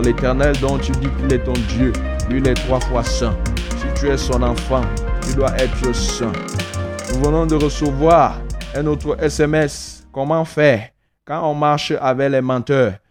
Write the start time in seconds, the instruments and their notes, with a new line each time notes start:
Already playing: analog synth bass G1, ambient pad D3 F3 G3 A#3 F4
0.03 synth arpeggio sound D4, synth keys A#4, kick, closed hi-hat
0.18 synth arpeggio sound G3, cross-stick
0.43 kick, cross-stick, closed hi-hat
0.54 synth arpeggio sound C4, snare
0.61 mid tom
0.68 synth arpeggio sound G3, kick, closed hi-hat
0.78 analog synth bass D2, synth keys A#4, cross-stick
0.94 synth arpeggio sound C4, kick, closed hi-hat
1.05 analog synth bass C2, ambient pad C3 D#3 A#3 D#4, cross-stick
1.19 synth arpeggio sound C4, synth keys D5
1.29 synth keys C5, kick, cross-stick, closed hi-hat, mid tom
1.55 kick, snare, closed hi-hat
1.69 synth arpeggio sound C4, cross-stick
1.79 analog synth bass C2, synth arpeggio sound G4, synth keys D5, kick
1.95 synth arpeggio sound C4, cross-stick, closed hi-hat
2.04 synth keys D#5
2.20 kick, closed hi-hat
2.22 kick
2.27 analog synth bass G1, kick
2.31 synth arpeggio sound F4, kick
2.36 kick
2.39 kick
2.45 synth arpeggio sound D4, kick, closed hi-hat, mid tom
2.56 cross-stick, snare
2.70 synth arpeggio sound F4, kick
2.80 analog synth bass G1, synth keys A#4, cross-stick, closed hi-hat
2.95 synth arpeggio sound C4
3.05 analog synth bass A#1, ambient pad C#3 F3 G#3 F4, synth keys C5, kick, cross-stick, closed hi-hat
3.32 kick
3.46 synth arpeggio sound A#3, cross-stick, closed hi-hat, mid tom
3.57 synth arpeggio sound F4, kick, snare
3.71 synth arpeggio sound A#3, cross-stick, closed hi-hat
3.81 analog synth bass A#1, synth keys C#5
3.96 kick, cross-stick, closed hi-hat
4.06 synth arpeggio sound D#4, synth keys A#4
4.21 synth arpeggio sound C4, kick
4.24 kick
4.27 kick
4.30 kick, cross-stick, closed hi-hat
4.33 kick
4.36 kick
4.40 kick
4.43 kick
4.47 synth arpeggio sound D#4, kick
4.58 cross-stick, snare, closed hi-hat
4.72 synth arpeggio sound A#3
4.82 analog synth bass F1, synth keys A#4, cross-stick, mid tom
4.97 kick, closed hi-hat
5.07 analog synth bass F1, ambient pad D#3 C4, synth keys C5, kick
5.22 synth arpeggio sound F3, cross-stick, closed hi-hat
5.25 closed hi-hat
5.27 closed hi-hat
5.29 closed hi-hat
5.31 synth arpeggio sound C4, kick, closed hi-hat
5.40 mid tom
5.47 synth arpeggio sound F3, cross-stick, closed hi-hat
5.59 snare
5.73 kick, cross-stick
5.82 analog synth bass F1, synth arpeggio sound A#3, synth keys A#4, closed hi-hat
5.98 synth arpeggio sound G3, kick
6.08 synth keys G#4, cross-stick, closed hi-hat
6.23 synth arpeggio sound A#3
6.34 synth arpeggio sound F3, cross-stick
6.37 cross-stick
6.43 cross-stick
6.46 cross-stick, closed hi-hat
6.51 closed hi-hat, mid tom
6.56 synth arpeggio sound F4, synth keys D5, cross-stick, snare, closed hi-hat
6.59 closed hi-hat
6.64 closed hi-hat
6.68 closed hi-hat
6.74 closed hi-hat, mid tom
6.76 mid tom
6.78 mid tom
6.80 mid tom
6.82 synth arpeggio sound F2, mid tom
6.99 cross-stick, closed hi-hat
7.02 cross-stick
7.04 cross-stick, closed hi-hat
7.07 analog synth bass G1, synth keys C5, cross-stick, closed hi-hat
7.10 ambient pad D3 F3 G3 A#3 F4, cross-stick, closed hi-hat
7.13 cross-stick, closed hi-hat
7.21 kick, cross-stick, closed hi-hat
7.49 closed hi-hat
7.60 kick, snare
7.74 synth keys D5
7.82 analog synth bass G1, synth keys C5, kick, closed hi-hat
7.92 synth keys A#4
8.01 synth keys C5
8.09 synth keys A#4, kick, closed hi-hat
8.50 synth keys D#5, kick, closed hi-hat
8.60 synth keys D5, snare
8.75 kick, closed hi-hat
8.86 analog synth bass D2
9.00 kick, closed hi-hat
9.12 analog synth bass C2, ambient pad C3 D#3 A#3 D#4
9.37 kick, closed hi-hat
9.62 kick, snare, closed hi-hat
9.87 analog synth bass C2, kick
10.01 closed hi-hat
10.27 kick, closed hi-hat
10.29 kick
10.32 kick
10.35 analog synth bass G1, kick
10.52 kick, closed hi-hat
10.63 snare
10.77 kick
10.88 analog synth bass G1, closed hi-hat